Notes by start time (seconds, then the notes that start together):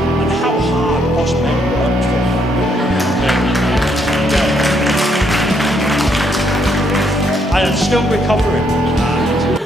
Already playing: E1 E3 B3 D4 G4 G#4 B4
0.30 E3 B3 D4 G#4 A4
0.59 B1 E3 B3 D4 G#4
0.89 E1 E3 B3 D4 G#4 B4
1.17 B3 D4 G#4
1.45 B1 B2 F#3 A3 B3 D4 F#4 C#5
1.75 B1 A3
2.04 F#3 B3 D4 F#4
2.33 F#4
2.61 F#3 B3 D4 F#4 A4
2.90 F#2 A3 B3 D4 F#4
3.19 B1 F#3 A3 B3 D4 F#4
3.48 B3 D4 F#4
3.77 D2 D3 F#3 A3 D4 F#4 C#5, kick, closed hi-hat
4.06 D2 A3, closed hi-hat
4.34 F#3 A3 D4 F#4 C#5, kick, snare, closed hi-hat, tambourine
4.64 F#4, closed hi-hat
4.91 F#3 A3 D4 F#4 D5, closed hi-hat
5.21 A1 A3 D4 F#4, kick, closed hi-hat
5.49 D2 F#3 A3 D4 F#4 E5, snare, closed hi-hat, tambourine
5.77 A3 C#4 D4 F#4, closed hi-hat
6.07 G1 G3 B3 D4 G4 D5, kick, closed hi-hat
6.36 G1 B3, closed hi-hat
6.64 G3 B3 D4 G4 D5, kick, snare, closed hi-hat, tambourine
6.94 closed hi-hat
7.22 G3 B3 D4 G4 E5, closed hi-hat
7.52 D2 B3 D4 G4, kick, closed hi-hat
7.80 G1 G3 B3 D4 G4 F#5, snare, closed hi-hat, tambourine
8.10 B3 D4 G4, closed hi-hat
8.38 E1 E3 B3 D4 G#4 A4, kick, closed hi-hat
8.68 E1 B3, closed hi-hat
8.97 E3 B3 D4 G#4 A4, kick, snare, closed hi-hat, tambourine
9.26 B4, closed hi-hat